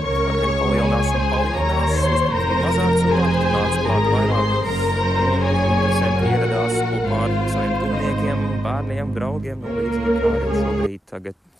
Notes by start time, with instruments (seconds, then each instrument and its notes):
0.05 cello section C#2, double bass section C#2, viola section A#4, violin section C#5 C#6
0.43 viola section G#4
0.80 violin section G#4 G#5, viola section C#5
1.18 viola section C5
1.55 cello section D#2, double bass section D#2, violin section A#4 A#5, viola section C#5
1.94 violin section C5 C6
2.31 double bass section F1, cello section F2, violin section A#4 A#5, viola section C5
2.71 viola section A#4
3.09 violin section G#4 G#5, viola section C5
3.88 double bass section G#1, cello section G#2, viola section G#4, violin section A#4 A#5
4.27 violin section C5 C6
4.64 double bass section F#1, cello section F#2, viola section A#4, violin section A#4 A#5
5.02 viola section C5
5.42 violin section G#4 G#5, viola section C#5
6.21 double bass section A#1, cello section A#2, violin section F#4 F#5, viola section A#4
7.04 double bass section G#1, cello section G#2, violin section F4 F5, viola section C5
7.92 violin section D#4 D#5
9.65 double bass section C#2, cello section A#3, viola section A#4, violin section C#5 F5
10.52 cello section G#3, viola section G#4